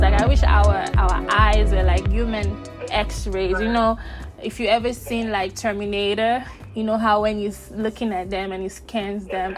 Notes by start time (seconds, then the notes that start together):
Already playing: C#4 E4 F#4 A4 E5
0.05 A1
0.19 closed hi-hat, low bongo
0.26 C#2 E4 B4 D#5, kick
0.64 E2, closed hi-hat
0.87 closed hi-hat
0.94 kick
1.09 closed hi-hat
1.31 closed hi-hat
1.39 kick
1.53 G#1, closed hi-hat
1.83 C#2
1.98 closed hi-hat
2.06 kick
2.42 E2, closed hi-hat
2.65 closed hi-hat
2.88 closed hi-hat
2.95 G#1
3.10 closed hi-hat
3.18 kick
3.32 closed hi-hat
3.77 closed hi-hat
3.84 B1 B3 F#4 A4 E5, kick
4.22 E2, closed hi-hat
4.44 closed hi-hat
4.52 kick
4.67 closed hi-hat
4.89 closed hi-hat
4.97 kick
5.11 F#1, closed hi-hat
5.41 B1
5.56 closed hi-hat
5.64 G#4, kick
5.79 closed hi-hat
6.01 E2, closed hi-hat
6.23 closed hi-hat
6.46 kick, closed hi-hat
6.54 F#1
6.68 closed hi-hat
6.76 E2, kick
6.91 closed hi-hat
7.13 closed hi-hat
7.21 B1
7.35 closed hi-hat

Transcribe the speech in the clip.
Like I wish our our eyes were like human X-rays. You know, if you ever seen like Terminator, you know how when you're looking at them and he scans them.